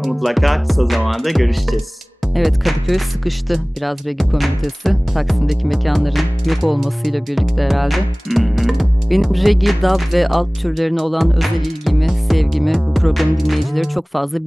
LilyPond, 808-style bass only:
\new Staff \with { instrumentName = "808-style bass" } { \clef bass \time 4/4 \key bes \lydian \tempo 4 = 137 d8 r16 d,8. d,4 r8 d,8 f,,8 | r4 f,,8 f,,2~ f,,8~ | f,,8 r4 f,,8 f,16 f,,16 r8 f,,8 f,,8 | bes,,8. f,16 bes,,8 bes,,4. bes,4~ |
bes,8 r16 bes,,8. bes,,4 r8 bes,,8 bes,,8 | a,,4 a,,8 a,,2~ a,,8~ | a,,8 r4 a,,8 a,16 a,,16 r8 a,,8 a,,8 | d,8. a,16 d,8 d,4. d4 | }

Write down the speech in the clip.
Mutlaka kısa zamanda görüşeceğiz. Evet Kadıköy sıkıştı biraz regi komünitesi. Taksim'deki mekanların yok olmasıyla birlikte herhalde. Hı hı. Benim regi, dub ve alt türlerine olan özel ilgimi, sevgimi bu programın dinleyicileri çok fazla